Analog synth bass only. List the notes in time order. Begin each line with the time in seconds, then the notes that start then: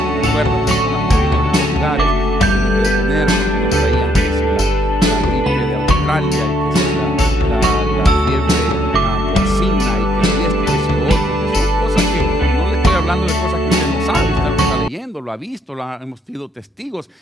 Already playing: D2
0.24 A1
1.10 D2
1.98 F#1
2.42 G1
3.72 D2
4.59 G1
5.46 C#2
5.89 D2
7.19 A1
8.06 D2
8.94 F#1
9.37 G1
10.68 D2
11.55 G1
12.42 C#2
12.85 D2
14.16 A1